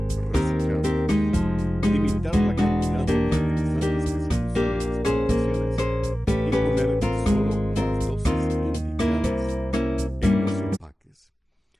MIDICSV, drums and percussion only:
0, 0, Header, 1, 2, 480
1, 0, Start_track
1, 0, Tempo, 494234
1, 1295, Time_signature, 4, 2, 24, 8
1, 10465, End_track
2, 0, Start_track
2, 0, Title_t, "Drums"
2, 95, Note_on_c, 9, 36, 24
2, 96, Note_on_c, 9, 42, 27
2, 98, Note_on_c, 9, 82, 61
2, 192, Note_off_c, 9, 36, 0
2, 194, Note_off_c, 9, 42, 0
2, 195, Note_off_c, 9, 82, 0
2, 335, Note_on_c, 9, 36, 51
2, 335, Note_on_c, 9, 37, 53
2, 335, Note_on_c, 9, 42, 37
2, 342, Note_on_c, 9, 82, 60
2, 432, Note_off_c, 9, 36, 0
2, 432, Note_off_c, 9, 37, 0
2, 432, Note_off_c, 9, 42, 0
2, 439, Note_off_c, 9, 82, 0
2, 576, Note_on_c, 9, 42, 25
2, 584, Note_on_c, 9, 82, 26
2, 673, Note_off_c, 9, 42, 0
2, 681, Note_off_c, 9, 82, 0
2, 816, Note_on_c, 9, 82, 53
2, 819, Note_on_c, 9, 42, 40
2, 913, Note_off_c, 9, 82, 0
2, 916, Note_off_c, 9, 42, 0
2, 1057, Note_on_c, 9, 37, 60
2, 1057, Note_on_c, 9, 42, 26
2, 1058, Note_on_c, 9, 36, 22
2, 1061, Note_on_c, 9, 82, 62
2, 1154, Note_off_c, 9, 37, 0
2, 1154, Note_off_c, 9, 42, 0
2, 1155, Note_off_c, 9, 36, 0
2, 1158, Note_off_c, 9, 82, 0
2, 1299, Note_on_c, 9, 36, 54
2, 1302, Note_on_c, 9, 42, 38
2, 1303, Note_on_c, 9, 82, 59
2, 1396, Note_off_c, 9, 36, 0
2, 1399, Note_off_c, 9, 42, 0
2, 1401, Note_off_c, 9, 82, 0
2, 1539, Note_on_c, 9, 42, 22
2, 1544, Note_on_c, 9, 82, 25
2, 1636, Note_off_c, 9, 42, 0
2, 1641, Note_off_c, 9, 82, 0
2, 1776, Note_on_c, 9, 37, 57
2, 1776, Note_on_c, 9, 42, 38
2, 1787, Note_on_c, 9, 82, 49
2, 1873, Note_off_c, 9, 37, 0
2, 1873, Note_off_c, 9, 42, 0
2, 1884, Note_off_c, 9, 82, 0
2, 2019, Note_on_c, 9, 82, 63
2, 2021, Note_on_c, 9, 36, 23
2, 2022, Note_on_c, 9, 42, 24
2, 2116, Note_off_c, 9, 82, 0
2, 2118, Note_off_c, 9, 36, 0
2, 2119, Note_off_c, 9, 42, 0
2, 2261, Note_on_c, 9, 36, 51
2, 2261, Note_on_c, 9, 42, 39
2, 2265, Note_on_c, 9, 82, 59
2, 2358, Note_off_c, 9, 36, 0
2, 2358, Note_off_c, 9, 42, 0
2, 2362, Note_off_c, 9, 82, 0
2, 2500, Note_on_c, 9, 37, 57
2, 2500, Note_on_c, 9, 42, 25
2, 2510, Note_on_c, 9, 82, 28
2, 2597, Note_off_c, 9, 37, 0
2, 2597, Note_off_c, 9, 42, 0
2, 2607, Note_off_c, 9, 82, 0
2, 2740, Note_on_c, 9, 42, 42
2, 2749, Note_on_c, 9, 82, 53
2, 2837, Note_off_c, 9, 42, 0
2, 2846, Note_off_c, 9, 82, 0
2, 2983, Note_on_c, 9, 36, 21
2, 2983, Note_on_c, 9, 42, 28
2, 2991, Note_on_c, 9, 82, 64
2, 3080, Note_off_c, 9, 36, 0
2, 3080, Note_off_c, 9, 42, 0
2, 3089, Note_off_c, 9, 82, 0
2, 3223, Note_on_c, 9, 36, 55
2, 3224, Note_on_c, 9, 37, 54
2, 3224, Note_on_c, 9, 42, 44
2, 3232, Note_on_c, 9, 82, 61
2, 3320, Note_off_c, 9, 36, 0
2, 3321, Note_off_c, 9, 37, 0
2, 3321, Note_off_c, 9, 42, 0
2, 3329, Note_off_c, 9, 82, 0
2, 3463, Note_on_c, 9, 42, 28
2, 3470, Note_on_c, 9, 82, 24
2, 3560, Note_off_c, 9, 42, 0
2, 3567, Note_off_c, 9, 82, 0
2, 3701, Note_on_c, 9, 42, 44
2, 3708, Note_on_c, 9, 82, 50
2, 3798, Note_off_c, 9, 42, 0
2, 3805, Note_off_c, 9, 82, 0
2, 3941, Note_on_c, 9, 36, 23
2, 3942, Note_on_c, 9, 42, 27
2, 3950, Note_on_c, 9, 82, 60
2, 4038, Note_off_c, 9, 36, 0
2, 4039, Note_off_c, 9, 42, 0
2, 4047, Note_off_c, 9, 82, 0
2, 4178, Note_on_c, 9, 37, 51
2, 4178, Note_on_c, 9, 42, 38
2, 4181, Note_on_c, 9, 36, 52
2, 4194, Note_on_c, 9, 82, 63
2, 4276, Note_off_c, 9, 37, 0
2, 4276, Note_off_c, 9, 42, 0
2, 4278, Note_off_c, 9, 36, 0
2, 4291, Note_off_c, 9, 82, 0
2, 4419, Note_on_c, 9, 42, 24
2, 4430, Note_on_c, 9, 82, 26
2, 4516, Note_off_c, 9, 42, 0
2, 4527, Note_off_c, 9, 82, 0
2, 4662, Note_on_c, 9, 42, 39
2, 4668, Note_on_c, 9, 82, 54
2, 4759, Note_off_c, 9, 42, 0
2, 4765, Note_off_c, 9, 82, 0
2, 4899, Note_on_c, 9, 36, 24
2, 4902, Note_on_c, 9, 37, 57
2, 4902, Note_on_c, 9, 42, 26
2, 4909, Note_on_c, 9, 82, 61
2, 4996, Note_off_c, 9, 36, 0
2, 4999, Note_off_c, 9, 37, 0
2, 4999, Note_off_c, 9, 42, 0
2, 5006, Note_off_c, 9, 82, 0
2, 5136, Note_on_c, 9, 42, 37
2, 5137, Note_on_c, 9, 36, 54
2, 5146, Note_on_c, 9, 82, 61
2, 5234, Note_off_c, 9, 42, 0
2, 5235, Note_off_c, 9, 36, 0
2, 5243, Note_off_c, 9, 82, 0
2, 5378, Note_on_c, 9, 42, 24
2, 5383, Note_on_c, 9, 82, 24
2, 5476, Note_off_c, 9, 42, 0
2, 5480, Note_off_c, 9, 82, 0
2, 5615, Note_on_c, 9, 37, 57
2, 5615, Note_on_c, 9, 42, 40
2, 5622, Note_on_c, 9, 82, 50
2, 5712, Note_off_c, 9, 37, 0
2, 5712, Note_off_c, 9, 42, 0
2, 5719, Note_off_c, 9, 82, 0
2, 5856, Note_on_c, 9, 36, 23
2, 5859, Note_on_c, 9, 42, 25
2, 5867, Note_on_c, 9, 82, 65
2, 5953, Note_off_c, 9, 36, 0
2, 5956, Note_off_c, 9, 42, 0
2, 5964, Note_off_c, 9, 82, 0
2, 6095, Note_on_c, 9, 36, 54
2, 6096, Note_on_c, 9, 42, 40
2, 6105, Note_on_c, 9, 82, 62
2, 6192, Note_off_c, 9, 36, 0
2, 6193, Note_off_c, 9, 42, 0
2, 6202, Note_off_c, 9, 82, 0
2, 6334, Note_on_c, 9, 37, 56
2, 6334, Note_on_c, 9, 42, 24
2, 6339, Note_on_c, 9, 82, 27
2, 6431, Note_off_c, 9, 37, 0
2, 6431, Note_off_c, 9, 42, 0
2, 6436, Note_off_c, 9, 82, 0
2, 6574, Note_on_c, 9, 42, 40
2, 6578, Note_on_c, 9, 82, 54
2, 6671, Note_off_c, 9, 42, 0
2, 6675, Note_off_c, 9, 82, 0
2, 6810, Note_on_c, 9, 42, 27
2, 6813, Note_on_c, 9, 36, 25
2, 6814, Note_on_c, 9, 82, 62
2, 6907, Note_off_c, 9, 42, 0
2, 6910, Note_off_c, 9, 36, 0
2, 6911, Note_off_c, 9, 82, 0
2, 7050, Note_on_c, 9, 37, 56
2, 7050, Note_on_c, 9, 42, 40
2, 7053, Note_on_c, 9, 36, 55
2, 7059, Note_on_c, 9, 82, 62
2, 7147, Note_off_c, 9, 37, 0
2, 7147, Note_off_c, 9, 42, 0
2, 7150, Note_off_c, 9, 36, 0
2, 7156, Note_off_c, 9, 82, 0
2, 7294, Note_on_c, 9, 42, 27
2, 7296, Note_on_c, 9, 82, 25
2, 7391, Note_off_c, 9, 42, 0
2, 7393, Note_off_c, 9, 82, 0
2, 7534, Note_on_c, 9, 42, 43
2, 7537, Note_on_c, 9, 82, 50
2, 7631, Note_off_c, 9, 42, 0
2, 7634, Note_off_c, 9, 82, 0
2, 7772, Note_on_c, 9, 42, 27
2, 7773, Note_on_c, 9, 36, 24
2, 7781, Note_on_c, 9, 82, 62
2, 7869, Note_off_c, 9, 42, 0
2, 7870, Note_off_c, 9, 36, 0
2, 7878, Note_off_c, 9, 82, 0
2, 8013, Note_on_c, 9, 36, 54
2, 8013, Note_on_c, 9, 37, 54
2, 8013, Note_on_c, 9, 42, 41
2, 8013, Note_on_c, 9, 82, 60
2, 8110, Note_off_c, 9, 36, 0
2, 8110, Note_off_c, 9, 37, 0
2, 8110, Note_off_c, 9, 42, 0
2, 8110, Note_off_c, 9, 82, 0
2, 8253, Note_on_c, 9, 42, 27
2, 8262, Note_on_c, 9, 82, 27
2, 8350, Note_off_c, 9, 42, 0
2, 8359, Note_off_c, 9, 82, 0
2, 8490, Note_on_c, 9, 42, 42
2, 8503, Note_on_c, 9, 82, 55
2, 8587, Note_off_c, 9, 42, 0
2, 8600, Note_off_c, 9, 82, 0
2, 8732, Note_on_c, 9, 37, 58
2, 8732, Note_on_c, 9, 42, 27
2, 8733, Note_on_c, 9, 36, 25
2, 8738, Note_on_c, 9, 82, 62
2, 8829, Note_off_c, 9, 37, 0
2, 8829, Note_off_c, 9, 42, 0
2, 8830, Note_off_c, 9, 36, 0
2, 8835, Note_off_c, 9, 82, 0
2, 8971, Note_on_c, 9, 42, 41
2, 8972, Note_on_c, 9, 36, 57
2, 8978, Note_on_c, 9, 82, 62
2, 9068, Note_off_c, 9, 42, 0
2, 9070, Note_off_c, 9, 36, 0
2, 9075, Note_off_c, 9, 82, 0
2, 9211, Note_on_c, 9, 42, 26
2, 9223, Note_on_c, 9, 82, 26
2, 9308, Note_off_c, 9, 42, 0
2, 9321, Note_off_c, 9, 82, 0
2, 9453, Note_on_c, 9, 37, 58
2, 9453, Note_on_c, 9, 42, 39
2, 9550, Note_off_c, 9, 37, 0
2, 9550, Note_off_c, 9, 42, 0
2, 9693, Note_on_c, 9, 36, 23
2, 9693, Note_on_c, 9, 42, 25
2, 9700, Note_on_c, 9, 82, 64
2, 9790, Note_off_c, 9, 36, 0
2, 9790, Note_off_c, 9, 42, 0
2, 9797, Note_off_c, 9, 82, 0
2, 9930, Note_on_c, 9, 42, 36
2, 9932, Note_on_c, 9, 36, 55
2, 9945, Note_on_c, 9, 82, 60
2, 10027, Note_off_c, 9, 42, 0
2, 10029, Note_off_c, 9, 36, 0
2, 10042, Note_off_c, 9, 82, 0
2, 10168, Note_on_c, 9, 37, 57
2, 10168, Note_on_c, 9, 42, 24
2, 10189, Note_on_c, 9, 82, 26
2, 10265, Note_off_c, 9, 37, 0
2, 10265, Note_off_c, 9, 42, 0
2, 10286, Note_off_c, 9, 82, 0
2, 10413, Note_on_c, 9, 48, 37
2, 10422, Note_on_c, 9, 82, 55
2, 10465, Note_off_c, 9, 48, 0
2, 10465, Note_off_c, 9, 82, 0
2, 10465, End_track
0, 0, End_of_file